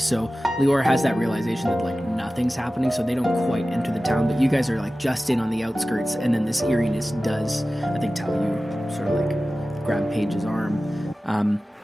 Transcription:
0.00 1.62 D#2 medium
0.00 0.41 A#4 medium
0.00 0.49 F5 medium
0.45 0.87 A#5 loud
0.85 1.63 F3 soft
0.85 1.63 G3 soft
0.85 1.64 D#4 medium
0.85 1.63 A#4 medium
0.85 1.62 G5 medium
1.65 4.01 F2 medium
1.65 2.82 A#4 medium
1.65 2.82 C5 medium
1.65 2.89 F5 medium
2.85 3.22 D#5 medium
3.24 4.02 F3 medium
3.24 4.03 A#3 soft
3.24 4.03 C4 medium
3.24 4.02 A#4 medium
3.24 4.02 C5 medium
3.24 4.07 F5 medium
4.04 6.58 D2 medium
4.04 5.71 A4 medium
4.04 5.71 D5 medium
4.04 5.70 F#5 medium
5.30 5.71 A5 soft
5.74 6.59 F#3 soft
5.74 6.59 A3 soft
5.74 6.60 D4 soft
5.74 5.95 F#5 medium
5.97 6.17 D5 soft
6.19 6.59 C5 soft
6.60 9.05 D2 soft
6.60 7.83 F4 medium
6.60 7.24 A4 medium
6.60 7.26 D5 medium
7.04 8.65 A2 soft
7.23 8.26 A4 soft
7.23 8.27 C5 soft
7.23 7.87 E5 medium
7.47 8.26 D3 soft
7.83 9.44 F3 soft
7.83 8.27 F5 medium
8.26 9.84 D3 soft
8.26 9.08 A4 medium
8.26 9.44 C5 medium
8.26 9.10 E5 medium
8.69 9.47 A2 soft
9.06 11.14 D2 medium
9.06 9.86 F4 medium
9.06 9.87 A4 medium
9.06 9.84 D5 medium
9.48 11.01 A2 soft
9.85 10.64 D3 soft
9.85 11.01 F4 soft
9.85 11.02 A4 soft
9.85 11.00 D5 medium
10.27 11.14 F3 soft
10.66 11.14 D3 soft
11.05 11.14 A2 soft

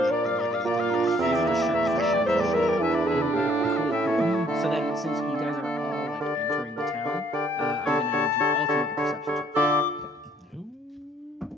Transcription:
0.00 0.38 D4 loud
0.00 0.13 C5 loud
0.00 0.12 F5 medium
0.10 0.59 A#2 loud
0.10 0.65 D5 loud
0.10 0.27 D5 medium
0.10 0.26 A#5 medium
0.25 0.42 F5 medium
0.25 0.40 D6 medium
0.39 0.56 D5 medium
0.39 0.53 A#5 medium
0.52 0.65 F5 medium
0.52 0.64 D6 medium
0.64 1.12 A#2 loud
0.64 0.89 A#3 loud
0.64 1.18 F4 loud
0.64 0.82 D5 loud
0.64 0.78 A#5 medium
0.77 0.96 F5 loud
0.77 0.92 D6 medium
0.90 1.18 D4 loud
0.90 1.06 A#5 loud
0.94 1.09 D5 medium
1.05 1.20 F5 medium
1.05 1.18 D6 medium
1.18 1.66 E2 loud
1.18 1.46 C4 loud
1.18 2.01 E4 loud
1.18 1.37 E5 medium
1.18 1.34 A#5 loud
1.32 1.49 D5 medium
1.32 1.47 G5 medium
1.45 1.73 A#3 loud
1.45 1.64 E5 loud
1.45 1.61 A#5 medium
1.59 1.74 D5 medium
1.59 1.73 G5 medium
1.72 2.20 E2 medium
1.72 2.24 A3 loud
1.72 1.89 E5 medium
1.72 1.88 A#5 medium
1.86 2.02 D5 medium
1.86 2.02 G5 medium
1.99 2.25 D5 loud
1.99 2.15 E5 medium
1.99 2.15 A#5 medium
2.14 2.27 D5 medium
2.14 2.26 G5 medium
2.25 2.74 E2 loud
2.25 2.78 G3 loud
2.25 2.38 C5 loud
2.25 2.42 E5 loud
2.25 2.42 A#5 medium
2.41 2.56 D5 medium
2.41 2.57 G5 medium
2.53 2.81 A#4 loud
2.53 2.70 E5 medium
2.53 2.70 A#5 loud
2.69 2.81 D5 medium
2.69 2.79 G5 medium
2.79 3.28 E2 loud
2.79 3.92 D4 loud
2.79 3.06 E4 loud
2.79 2.96 E5 loud
2.79 2.95 G#5 loud
2.93 3.09 D5 medium
2.93 3.09 B5 medium
3.06 3.19 G#4 loud
3.06 3.24 E5 loud
3.06 3.23 G#5 medium
3.22 3.34 D5 medium
3.22 3.34 B5 medium
3.33 3.84 A2 loud
3.33 3.46 G4 loud
3.33 3.51 F5 medium
3.33 3.50 A5 medium
3.48 3.66 D5 medium
3.48 3.64 F5 medium
3.60 3.73 F4 loud
3.60 3.78 A5 medium
3.65 3.79 F5 medium
3.77 3.91 D5 medium
3.77 3.90 F5 medium
3.89 4.41 A2 loud
3.89 4.19 C#4 loud
3.89 4.45 E4 loud
3.89 4.08 E5 medium
3.89 4.08 G5 medium
4.06 4.22 C#5 medium
4.06 4.20 A5 medium
4.18 4.46 A3 loud
4.18 4.36 E5 medium
4.18 4.34 G5 medium
4.33 4.47 C#5 medium
4.33 4.47 A5 medium
4.46 4.98 D3 loud
4.46 4.98 A3 medium
4.46 5.07 E4 loud
4.46 4.66 A4 medium
4.46 4.64 F5 medium
4.62 4.79 D5 medium
4.62 4.78 A5 medium
4.76 4.92 A4 medium
4.76 4.92 F5 medium
4.90 5.05 D5 medium
4.90 5.05 A5 medium
5.05 5.56 D3 medium
5.05 5.32 A3 medium
5.05 5.93 D4 medium
5.05 5.21 A4 medium
5.05 5.21 F5 medium
5.19 5.37 D5 medium
5.19 5.37 A5 medium
5.33 5.64 C4 medium
5.33 5.51 A4 medium
5.33 5.52 F5 medium
5.49 5.62 D5 medium
5.49 5.63 A5 medium
5.62 6.14 D3 medium
5.62 5.90 A#3 medium
5.62 5.79 A4 medium
5.62 5.81 F5 medium
5.77 5.94 D5 medium
5.77 5.97 A5 medium
5.91 6.04 A3 medium
5.91 6.09 A4 medium
5.95 6.11 F5 medium
6.07 6.22 D5 medium
6.07 6.22 A5 medium
6.19 6.33 D3 medium
6.19 6.33 G4 medium
6.19 6.32 A#4 medium
6.19 6.35 D5 medium
6.24 6.57 D5 loud
6.48 6.62 D3 medium
6.48 6.62 G4 medium
6.48 6.61 A#4 medium
6.48 6.63 D5 medium
6.76 6.90 D3 medium
6.76 6.90 G4 medium
6.76 6.88 A#4 medium
6.76 6.91 D5 medium
6.80 7.35 F5 loud
7.04 7.17 D3 medium
7.04 7.18 G4 medium
7.04 7.16 A#4 medium
7.04 7.18 D5 medium
7.32 7.45 D3 medium
7.32 7.45 G4 medium
7.32 7.44 A#4 medium
7.32 7.46 D5 medium
7.32 7.87 G5 loud
7.59 7.73 D3 medium
7.59 7.72 G4 medium
7.59 7.71 A#4 medium
7.59 7.72 D5 medium
7.86 7.99 D3 loud
7.86 7.99 G4 loud
7.86 7.98 A4 loud
7.86 7.98 C#5 loud
7.86 9.25 A5 loud
8.12 8.26 D3 loud
8.12 8.26 G4 loud
8.12 8.25 A4 medium
8.12 8.25 C#5 loud
8.39 8.53 D3 loud
8.39 8.53 G4 loud
8.39 8.53 A4 loud
8.39 8.52 C#5 loud
8.67 8.81 D3 loud
8.67 8.82 G4 loud
8.67 8.80 A4 medium
8.67 8.82 C#5 loud
8.96 9.10 D3 loud
8.96 9.11 G4 medium
8.96 9.10 A4 medium
8.96 9.11 C#5 medium
9.26 9.40 D3 medium
9.26 9.41 G4 medium
9.26 9.39 A4 medium
9.26 9.41 C#5 medium
9.54 9.80 D3 loud
9.54 9.81 F4 loud
9.54 9.79 A4 loud
9.54 9.80 D5 loud
9.54 9.88 D6 loud

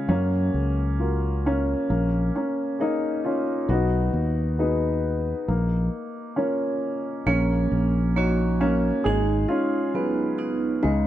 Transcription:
0.00 0.11 C#3 medium
0.00 0.11 G#3 medium
0.00 0.09 C#4 medium
0.00 0.10 F4 soft
0.00 0.11 G#4 soft
0.09 0.49 F#2 medium
0.09 1.85 F#3 medium
0.09 0.96 A#3 medium
0.09 0.95 C#4 medium
0.54 1.74 C#2 medium
0.99 1.87 F4 soft
0.99 1.87 F#4 soft
0.99 1.87 A#4 soft
1.46 1.88 A#3 medium
1.46 2.31 C#4 medium
1.90 2.30 A#1 medium
1.90 2.36 A#3 medium
2.36 2.78 A#3 soft
2.36 2.81 C#4 medium
2.79 3.22 A#3 medium
2.79 3.26 D#4 medium
2.79 3.66 G#4 soft
2.79 3.66 A#4 soft
2.79 3.66 C#5 soft
3.24 3.67 C#4 medium
3.24 3.66 F4 medium
3.69 4.08 B1 medium
3.69 4.60 B3 medium
3.69 4.56 D#4 medium
3.69 4.55 F#4 medium
4.13 5.32 D#2 medium
4.58 5.46 B3 medium
4.58 5.89 D#4 medium
4.58 5.45 F#4 soft
4.58 5.45 G#4 soft
4.58 5.46 B4 soft
5.48 5.88 A#1 medium
5.48 6.37 A#3 medium
6.36 7.23 A#3 medium
6.36 7.22 C#4 medium
6.36 7.24 F4 soft
6.36 7.24 A#4 soft
6.36 7.24 C#5 soft
7.26 7.66 A#1 medium
7.26 8.15 A#3 medium
7.26 8.61 A#3 medium
7.26 8.57 C#4 medium
7.72 8.90 A#1 medium
8.15 9.14 A#3 medium
8.15 8.60 C#4 medium
8.15 9.02 D#4 soft
8.15 9.02 F#4 soft
8.15 9.15 F#4 medium
8.15 9.02 C#5 soft
8.61 9.03 A#3 medium
8.61 9.06 C#4 medium
8.61 9.14 C#4 medium
9.04 9.45 G#1 medium
9.04 10.79 G#3 medium
9.04 9.47 D#4 medium
9.04 10.39 D#4 medium
9.04 9.50 G#4 medium
9.48 10.79 C#4 medium
9.48 10.86 F4 medium
9.94 10.80 F#3 soft
9.94 10.37 B3 soft
9.94 10.81 G#4 soft
9.94 10.81 B4 soft
10.38 10.83 B3 soft
10.38 10.92 D#4 soft
10.83 11.07 C#2 medium
10.83 11.07 C#3 medium
10.83 11.07 G#3 medium
10.83 11.07 D#4 medium

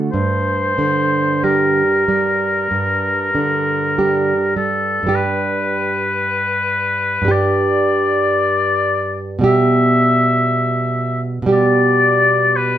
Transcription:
0.12 2.69 G2 soft
0.12 1.45 C5 medium
0.78 1.82 D3 soft
1.44 2.04 G3 soft
1.44 2.04 G4 soft
1.44 4.56 A#4 soft
2.08 3.11 G3 soft
2.71 5.02 G2 soft
3.35 4.33 D3 soft
3.98 4.53 G3 soft
3.98 4.53 G4 soft
4.56 5.05 G3 soft
4.56 5.16 A4 soft
5.03 7.21 G2 soft
5.03 7.23 G3 soft
5.09 7.25 G4 soft
5.15 7.33 B4 medium
7.22 9.37 G2 soft
7.22 9.38 G3 soft
7.28 9.40 G4 soft
7.28 9.29 D5 medium
9.39 11.41 B2 soft
9.39 11.45 G3 soft
9.44 11.47 G4 soft
9.44 11.21 E5 medium
11.42 12.78 B2 medium
11.42 12.78 G3 soft
11.49 12.78 G4 soft
11.53 12.58 D5 medium
12.56 12.78 B4 medium

